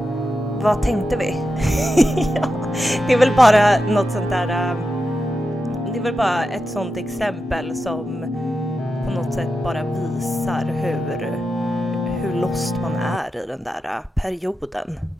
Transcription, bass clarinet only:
0, 0, Header, 1, 2, 480
1, 0, Start_track
1, 0, Key_signature, -3, "minor"
1, 0, Tempo, 967742
1, 283, Time_signature, 4, 2, 24, 8
1, 6534, End_track
2, 0, Start_track
2, 0, Title_t, "Bass clarinet"
2, 0, Program_c, 0, 71
2, 0, Note_on_c, 0, 49, 75
2, 296, Note_on_c, 0, 51, 88
2, 303, Note_off_c, 0, 49, 0
2, 1249, Note_on_c, 0, 53, 107
2, 1256, Note_off_c, 0, 51, 0
2, 2072, Note_off_c, 0, 53, 0
2, 2196, Note_on_c, 0, 51, 82
2, 3139, Note_off_c, 0, 51, 0
2, 4120, Note_on_c, 0, 51, 77
2, 4359, Note_on_c, 0, 48, 79
2, 4366, Note_off_c, 0, 51, 0
2, 4597, Note_on_c, 0, 49, 83
2, 4605, Note_off_c, 0, 48, 0
2, 4830, Note_on_c, 0, 51, 74
2, 4838, Note_off_c, 0, 49, 0
2, 5072, Note_off_c, 0, 51, 0
2, 5075, Note_on_c, 0, 51, 86
2, 5539, Note_off_c, 0, 51, 0
2, 5562, Note_on_c, 0, 53, 81
2, 6037, Note_on_c, 0, 51, 83
2, 6044, Note_off_c, 0, 53, 0
2, 6276, Note_on_c, 0, 53, 82
2, 6283, Note_off_c, 0, 51, 0
2, 6514, Note_on_c, 0, 51, 101
2, 6522, Note_off_c, 0, 53, 0
2, 6534, Note_off_c, 0, 51, 0
2, 6534, End_track
0, 0, End_of_file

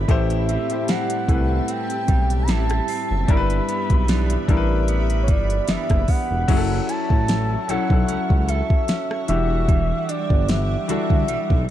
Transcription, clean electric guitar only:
0, 0, Header, 1, 2, 480
1, 0, Start_track
1, 0, Tempo, 800000
1, 52, Time_signature, 4, 2, 24, 8
1, 7024, End_track
2, 0, Start_track
2, 0, Title_t, "Clean electric guitar"
2, 0, Program_c, 0, 27
2, 0, Note_on_c, 0, 52, 66
2, 0, Note_on_c, 0, 59, 58
2, 54, Note_on_c, 0, 45, 87
2, 57, Note_on_c, 0, 64, 70
2, 104, Note_off_c, 0, 59, 0
2, 294, Note_on_c, 0, 60, 65
2, 529, Note_off_c, 0, 60, 0
2, 531, Note_off_c, 0, 52, 0
2, 533, Note_on_c, 0, 55, 64
2, 536, Note_on_c, 0, 60, 65
2, 537, Note_off_c, 0, 64, 0
2, 540, Note_on_c, 0, 64, 70
2, 770, Note_off_c, 0, 55, 0
2, 772, Note_on_c, 0, 55, 59
2, 1003, Note_off_c, 0, 60, 0
2, 1010, Note_on_c, 0, 60, 64
2, 1247, Note_off_c, 0, 55, 0
2, 1249, Note_on_c, 0, 55, 61
2, 1488, Note_off_c, 0, 60, 0
2, 1490, Note_off_c, 0, 55, 0
2, 1493, Note_on_c, 0, 55, 62
2, 1495, Note_on_c, 0, 60, 66
2, 1496, Note_off_c, 0, 64, 0
2, 1499, Note_on_c, 0, 64, 73
2, 1726, Note_off_c, 0, 60, 0
2, 1733, Note_on_c, 0, 60, 59
2, 1969, Note_off_c, 0, 45, 0
2, 1972, Note_on_c, 0, 43, 83
2, 1973, Note_off_c, 0, 64, 0
2, 1976, Note_on_c, 0, 62, 70
2, 2024, Note_off_c, 0, 60, 0
2, 2213, Note_on_c, 0, 59, 66
2, 2448, Note_off_c, 0, 59, 0
2, 2449, Note_off_c, 0, 55, 0
2, 2451, Note_off_c, 0, 62, 0
2, 2451, Note_on_c, 0, 52, 66
2, 2455, Note_on_c, 0, 59, 67
2, 2458, Note_on_c, 0, 62, 72
2, 2690, Note_off_c, 0, 52, 0
2, 2692, Note_on_c, 0, 52, 64
2, 2926, Note_off_c, 0, 59, 0
2, 2933, Note_on_c, 0, 59, 65
2, 3170, Note_off_c, 0, 52, 0
2, 3172, Note_on_c, 0, 52, 62
2, 3408, Note_off_c, 0, 59, 0
2, 3409, Note_off_c, 0, 52, 0
2, 3412, Note_off_c, 0, 62, 0
2, 3412, Note_on_c, 0, 52, 64
2, 3415, Note_on_c, 0, 59, 67
2, 3419, Note_on_c, 0, 62, 69
2, 3647, Note_off_c, 0, 59, 0
2, 3654, Note_on_c, 0, 59, 63
2, 3891, Note_off_c, 0, 52, 0
2, 3892, Note_off_c, 0, 43, 0
2, 3894, Note_on_c, 0, 54, 79
2, 3945, Note_off_c, 0, 59, 0
2, 3947, Note_off_c, 0, 62, 0
2, 4135, Note_on_c, 0, 64, 62
2, 4614, Note_on_c, 0, 61, 64
2, 4615, Note_off_c, 0, 64, 0
2, 4617, Note_on_c, 0, 64, 66
2, 4621, Note_on_c, 0, 69, 66
2, 4845, Note_off_c, 0, 61, 0
2, 4853, Note_on_c, 0, 61, 67
2, 5084, Note_off_c, 0, 69, 0
2, 5091, Note_on_c, 0, 69, 70
2, 5325, Note_off_c, 0, 61, 0
2, 5332, Note_on_c, 0, 61, 62
2, 5571, Note_on_c, 0, 52, 78
2, 5623, Note_off_c, 0, 69, 0
2, 5624, Note_off_c, 0, 61, 0
2, 5809, Note_off_c, 0, 52, 0
2, 5811, Note_on_c, 0, 52, 85
2, 5829, Note_off_c, 0, 54, 0
2, 6052, Note_on_c, 0, 62, 69
2, 6070, Note_off_c, 0, 64, 0
2, 6532, Note_off_c, 0, 62, 0
2, 6532, Note_on_c, 0, 55, 64
2, 6535, Note_on_c, 0, 62, 63
2, 6539, Note_on_c, 0, 66, 72
2, 6769, Note_off_c, 0, 55, 0
2, 6772, Note_on_c, 0, 55, 63
2, 7005, Note_off_c, 0, 66, 0
2, 7024, Note_off_c, 0, 52, 0
2, 7024, Note_off_c, 0, 55, 0
2, 7024, Note_off_c, 0, 62, 0
2, 7024, End_track
0, 0, End_of_file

